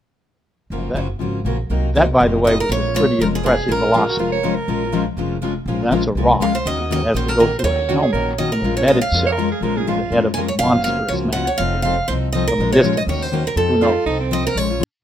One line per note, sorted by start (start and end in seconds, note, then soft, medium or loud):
0.70 0.91 F#1 medium
0.70 0.90 C#3 medium
0.70 0.90 F3 medium
0.70 0.90 F#3 medium
0.70 0.90 A#3 medium
0.70 0.90 C#4 medium
0.70 0.90 F4 medium
0.70 0.91 F#4 medium
0.70 0.90 A#4 medium
0.94 1.16 F#1 medium
0.94 1.06 C#3 medium
0.94 1.06 F3 medium
0.94 1.06 F#3 medium
0.94 1.06 A#3 medium
0.94 1.07 C#4 medium
0.94 1.07 F4 medium
0.94 1.07 F#4 medium
0.94 1.07 A#4 medium
1.19 1.42 G#1 medium
1.19 1.38 C#3 medium
1.19 1.38 F3 medium
1.19 1.39 F#3 medium
1.19 1.39 A#3 medium
1.19 1.39 C#4 medium
1.19 1.39 F4 medium
1.19 1.39 F#4 medium
1.19 1.40 A#4 medium
1.45 1.66 A#1 medium
1.45 1.56 C#3 medium
1.45 1.56 F3 medium
1.45 1.56 F#3 medium
1.45 1.56 A#3 medium
1.45 1.56 C#4 medium
1.45 1.56 F4 medium
1.45 1.56 F#4 medium
1.45 1.57 A#4 medium
1.70 2.10 C2 medium
1.70 1.89 C3 medium
1.70 1.89 F#3 medium
1.70 1.89 A#3 medium
1.70 1.89 D#4 medium
1.70 1.89 A#4 medium
1.96 2.06 C3 medium
1.96 2.06 F#3 medium
1.96 2.06 A#3 medium
1.96 2.06 D#4 medium
1.96 2.06 A#4 medium
2.20 2.60 F#1 medium
2.20 2.39 C3 medium
2.20 2.39 F#3 medium
2.20 2.39 A#3 medium
2.20 2.39 D#4 medium
2.20 2.39 A#4 medium
2.45 2.55 C3 medium
2.45 2.55 F#3 medium
2.45 2.55 A#3 medium
2.45 2.56 D#4 medium
2.45 2.56 A#4 medium
2.45 2.60 D#5 medium
2.60 2.71 A#4 medium
2.69 3.09 A#1 medium
2.69 2.84 F3 medium
2.69 2.84 G#3 medium
2.69 2.84 C#4 medium
2.69 2.85 F4 medium
2.69 2.84 A#4 medium
2.69 2.95 C#5 loud
2.85 2.94 C#4 soft
2.85 2.95 F4 soft
2.85 2.95 A#4 soft
2.94 3.05 F3 medium
2.94 3.05 G#3 medium
2.94 3.05 C#4 medium
2.94 3.06 F4 medium
2.94 3.06 A#4 medium
2.94 3.21 C#5 medium
3.19 3.59 F1 medium
3.19 3.38 F3 medium
3.19 3.38 G#3 medium
3.19 3.38 C#4 medium
3.19 3.38 F4 medium
3.19 3.26 A#4 medium
3.19 3.39 A#4 medium
3.35 3.45 G#4 medium
3.44 3.55 F3 medium
3.44 3.55 G#3 medium
3.44 3.55 C#4 medium
3.44 3.55 F4 medium
3.44 3.71 G#4 medium
3.44 3.55 A#4 medium
3.68 4.08 A#1 medium
3.68 3.83 F3 medium
3.68 3.83 G#3 medium
3.68 3.83 C#4 medium
3.68 3.82 F4 medium
3.68 3.81 A#4 medium
3.68 4.54 A#4 medium
3.82 3.94 F4 soft
3.82 3.93 A#4 soft
3.94 4.04 F3 medium
3.94 4.04 G#3 medium
3.94 4.04 C#4 medium
3.94 4.09 F4 medium
3.94 4.05 F4 medium
3.94 4.05 A#4 medium
4.08 4.19 F#4 medium
4.17 4.57 F1 medium
4.17 4.37 F3 medium
4.17 4.37 G#3 medium
4.17 4.37 C#4 medium
4.17 4.32 F4 medium
4.17 4.37 F4 medium
4.17 4.37 A#4 medium
4.32 4.56 C#5 medium
4.43 4.54 F3 medium
4.43 4.53 G#3 medium
4.43 4.54 C#4 medium
4.43 4.54 F4 medium
4.43 4.54 A#4 medium
4.55 5.06 A#4 medium
4.68 5.08 A#1 medium
4.68 4.82 F3 medium
4.68 4.82 G#3 medium
4.68 4.82 C#4 medium
4.68 4.82 F4 medium
4.68 4.82 A#4 medium
4.83 4.93 C#4 soft
4.83 4.93 F4 medium
4.83 4.93 A#4 medium
4.93 5.03 F3 medium
4.93 5.03 G#3 medium
4.93 5.03 C#4 medium
4.93 5.03 F4 loud
4.93 5.04 A#4 loud
5.17 5.57 F1 medium
5.17 5.36 F3 medium
5.17 5.36 G#3 medium
5.17 5.36 C#4 medium
5.17 5.36 F4 medium
5.17 5.36 A#4 medium
5.42 5.52 F3 medium
5.42 5.53 G#3 medium
5.42 5.53 C#4 medium
5.42 5.53 F4 medium
5.42 5.53 A#4 medium
5.66 5.86 A#1 medium
5.66 5.81 F3 medium
5.66 5.81 G#3 medium
5.66 5.81 C#4 medium
5.66 5.81 F4 medium
5.66 5.80 A#4 medium
5.81 5.90 C#4 soft
5.81 5.91 F4 soft
5.81 5.91 A#4 soft
5.91 6.12 A#1 medium
5.91 6.01 F3 medium
5.91 6.02 G#3 medium
5.91 6.02 C#4 medium
5.91 6.02 F4 medium
5.91 6.02 A#4 loud
6.15 6.37 C2 medium
6.15 6.35 F3 medium
6.15 6.35 G#3 medium
6.15 6.35 C#4 medium
6.15 6.35 F4 medium
6.15 6.35 A#4 medium
6.40 6.62 C#2 medium
6.40 6.51 F3 medium
6.40 6.51 G#3 medium
6.40 6.51 C#4 medium
6.40 6.51 F4 medium
6.40 6.51 A#4 medium
6.40 6.56 F5 medium
6.55 6.66 C5 medium
6.66 7.05 D#2 medium
6.66 6.79 D#3 medium
6.66 6.84 F#3 medium
6.66 6.79 A#3 medium
6.66 6.79 C#4 medium
6.66 6.84 D#4 medium
6.66 6.79 F#4 medium
6.66 6.77 A#4 medium
6.66 6.89 D#5 medium
6.78 6.90 C#4 soft
6.78 6.90 F#4 soft
6.78 6.89 A#4 medium
6.90 7.01 D#3 medium
6.90 7.01 F#3 medium
6.90 7.01 A#3 medium
6.90 7.01 C#4 medium
6.90 7.01 D#4 medium
6.90 7.01 F#4 loud
6.90 7.01 A#4 medium
6.90 7.14 D#5 medium
7.14 7.54 A#1 medium
7.14 7.33 D#3 medium
7.14 7.33 F#3 medium
7.14 7.33 A#3 medium
7.14 7.33 C#4 medium
7.14 7.33 D#4 medium
7.14 7.34 F#4 medium
7.14 7.34 A#4 medium
7.14 7.29 C5 medium
7.28 7.30 A4 medium
7.28 7.39 A#4 medium
7.39 7.50 D#3 medium
7.39 7.50 F#3 medium
7.39 7.50 A#3 medium
7.39 7.50 C#4 medium
7.39 7.50 D#4 medium
7.39 7.51 F#4 medium
7.39 7.59 A#4 medium
7.39 7.51 A#4 medium
7.59 7.64 C5 medium
7.63 8.03 D#2 medium
7.63 7.78 D#3 medium
7.63 7.83 F#3 medium
7.63 7.78 A#3 medium
7.63 7.79 C#4 medium
7.63 7.83 D#4 medium
7.63 7.78 F#4 medium
7.63 7.77 A#4 medium
7.63 8.41 C#5 medium
7.78 7.89 C#4 soft
7.78 7.89 F#4 soft
7.78 7.89 A#4 medium
7.88 7.99 D#3 medium
7.88 7.99 F#3 medium
7.88 7.99 A#3 medium
7.88 8.00 C#4 medium
7.88 7.99 D#4 medium
7.88 7.95 F#4 medium
7.88 8.00 F#4 medium
7.88 8.00 A#4 medium
8.02 8.12 G#4 medium
8.12 8.53 A#1 medium
8.12 8.32 D#3 medium
8.12 8.32 F#3 medium
8.12 8.33 A#3 medium
8.12 8.33 C#4 medium
8.12 8.32 D#4 medium
8.12 8.33 F#4 medium
8.12 8.31 A#4 medium
8.12 8.33 A#4 medium
8.38 8.49 D#3 medium
8.38 8.49 F#3 medium
8.38 8.49 A#3 medium
8.38 8.50 C#4 medium
8.38 8.49 D#4 medium
8.38 8.49 F#4 medium
8.38 8.50 A#4 medium
8.38 8.51 D#5 medium
8.52 8.76 A#4 medium
8.62 9.02 A#1 medium
8.62 8.77 F3 medium
8.62 8.77 G#3 medium
8.62 8.77 C#4 medium
8.62 8.77 F4 medium
8.62 8.76 A#4 medium
8.77 8.87 C#4 soft
8.77 8.88 F4 soft
8.77 8.88 A#4 medium
8.77 8.87 C#5 medium
8.88 8.98 F3 medium
8.88 8.99 G#3 medium
8.88 8.98 C#4 medium
8.88 8.99 F4 medium
8.88 8.99 A#4 medium
8.88 9.01 D#5 medium
9.01 10.33 F5 medium
9.12 9.52 F2 medium
9.12 9.31 F3 medium
9.12 9.31 G#3 medium
9.12 9.31 C#4 medium
9.12 9.31 F4 medium
9.12 9.32 A#4 medium
9.27 9.29 C#5 medium
9.32 9.50 A#4 medium
9.37 9.47 F3 medium
9.37 9.47 G#3 medium
9.37 9.47 C#4 medium
9.37 9.48 F4 medium
9.37 9.48 A#4 medium
9.52 9.64 G#4 medium
9.61 10.01 A#1 medium
9.61 9.75 F3 medium
9.61 9.76 G#3 medium
9.61 9.76 C#4 medium
9.61 9.76 F4 medium
9.61 9.78 A#4 medium
9.61 9.75 A#4 medium
9.77 9.86 C#4 soft
9.77 9.87 F4 soft
9.77 9.87 G#4 medium
9.77 9.87 A#4 soft
9.87 9.97 F3 medium
9.87 9.97 G#3 medium
9.87 9.97 C#4 medium
9.87 10.28 F4 medium
9.87 9.98 F4 medium
9.87 9.98 A#4 medium
10.11 10.51 F2 medium
10.11 10.30 F3 medium
10.11 10.30 G#3 medium
10.11 10.30 C#4 medium
10.11 10.30 F4 medium
10.11 10.30 A#4 medium
10.34 10.47 F3 medium
10.34 10.47 G#3 medium
10.34 10.47 C#4 medium
10.34 10.39 G#5 medium
10.38 10.47 F4 medium
10.38 10.48 A#4 medium
10.48 10.53 C#5 medium
10.59 11.00 F#1 medium
10.59 10.75 F3 medium
10.59 10.79 F#3 medium
10.59 10.80 F4 medium
10.59 10.80 A#4 medium
10.59 10.83 F5 loud
10.63 10.75 C#3 medium
10.63 10.76 A#3 medium
10.63 10.76 C#4 medium
10.63 10.75 F#4 medium
10.76 10.86 A#3 soft
10.76 10.86 C#4 soft
10.76 10.86 F#4 medium
10.84 10.96 C#3 medium
10.84 10.96 F3 medium
10.84 10.96 F#3 medium
10.84 10.96 A#3 medium
10.84 10.97 C#4 medium
10.84 10.96 F4 medium
10.84 10.96 A#4 loud
10.84 11.10 F5 medium
10.88 10.97 F#4 medium
11.08 11.49 C#2 medium
11.08 11.29 C#3 medium
11.08 11.29 F3 medium
11.08 11.28 F#3 medium
11.08 11.29 A#3 medium
11.08 11.29 C#4 medium
11.08 11.28 F4 medium
11.08 11.29 A#4 medium
11.08 11.13 C#5 medium
11.13 11.30 F#4 medium
11.32 11.45 C#3 medium
11.32 11.45 F3 medium
11.32 11.45 F#3 medium
11.32 11.45 A#3 medium
11.32 11.46 C#4 medium
11.32 11.45 F4 medium
11.32 11.46 F#4 medium
11.32 11.45 A#4 medium
11.32 11.48 F#5 medium
11.47 11.59 C#5 medium
11.58 11.99 F1 medium
11.58 11.73 F3 medium
11.58 11.73 C4 medium
11.58 11.73 D#4 medium
11.58 11.72 A4 medium
11.58 11.81 F5 loud
11.73 11.83 C4 soft
11.73 11.84 D#4 soft
11.73 11.84 A4 medium
11.82 11.95 F3 medium
11.82 11.95 C4 medium
11.82 11.95 D#4 medium
11.82 11.95 A4 medium
11.82 12.06 F5 medium
12.08 12.48 C2 medium
12.08 12.28 F3 medium
12.08 12.28 C4 medium
12.08 12.28 D#4 medium
12.08 12.28 A4 medium
12.08 12.13 C5 medium
12.32 12.44 F3 medium
12.32 12.45 C4 medium
12.32 12.45 D#4 medium
12.32 12.45 A4 medium
12.32 12.46 D#5 medium
12.47 12.72 A#4 medium
12.58 12.98 A#1 medium
12.58 12.72 F3 medium
12.58 12.72 G#3 medium
12.58 12.73 C#4 medium
12.58 12.73 F4 medium
12.58 12.72 A#4 medium
12.72 12.83 C#4 soft
12.72 12.83 F4 soft
12.72 12.83 A#4 medium
12.72 12.98 C#5 medium
12.83 12.93 F3 medium
12.83 12.93 G#3 medium
12.83 12.94 C#4 medium
12.83 12.94 F4 loud
12.83 12.94 A#4 medium
12.97 13.02 D#5 medium
13.07 13.47 D#2 medium
13.07 13.26 D#3 medium
13.07 13.26 F#3 medium
13.07 13.26 A#3 medium
13.07 13.26 C#4 medium
13.07 13.26 D#4 medium
13.07 13.26 F#4 medium
13.07 13.27 A#4 medium
13.07 13.22 C#5 medium
13.22 13.48 C5 medium
13.32 13.42 D#3 medium
13.32 13.43 F#3 medium
13.32 13.43 A#3 medium
13.32 13.43 C#4 medium
13.32 13.43 D#4 medium
13.32 13.43 F#4 medium
13.32 13.43 A#4 medium
13.47 13.57 A#4 medium
13.56 13.96 F2 medium
13.56 13.70 F3 medium
13.56 13.71 C4 medium
13.56 13.71 D#4 medium
13.56 14.27 A4 medium
13.56 13.70 A4 medium
13.71 13.80 C4 soft
13.71 13.82 D#4 soft
13.71 13.82 A4 medium
13.81 13.92 F3 medium
13.81 13.92 C4 medium
13.81 13.93 D#4 medium
13.81 14.05 F4 medium
13.81 13.93 A4 medium
14.06 14.46 C2 medium
14.06 14.25 F3 medium
14.06 14.25 C4 medium
14.06 14.19 D#4 medium
14.06 14.26 D#4 medium
14.06 14.26 A4 medium
14.20 14.53 C4 medium
14.31 14.41 F3 medium
14.31 14.42 C4 medium
14.31 14.42 D#4 medium
14.31 14.42 A4 medium
14.31 14.46 D#5 loud
14.47 14.57 A#4 medium
14.55 14.84 A#1 medium
14.55 14.70 F3 medium
14.55 14.70 G#3 medium
14.55 14.70 C#4 medium
14.55 14.69 F4 medium
14.55 14.68 A#4 medium
14.55 14.82 C#5 loud
14.69 14.79 C#4 soft
14.69 14.79 F4 soft
14.69 14.80 A#4 medium
14.80 14.84 F3 medium
14.80 14.84 G#3 medium
14.80 14.84 C#4 medium
14.80 14.84 F4 medium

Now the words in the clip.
Now that, that by the way was a pretty impressive velocity. And that's a rock that has to go through a helmet and embed itself into the head of a monstrous man. From a distance, who knows?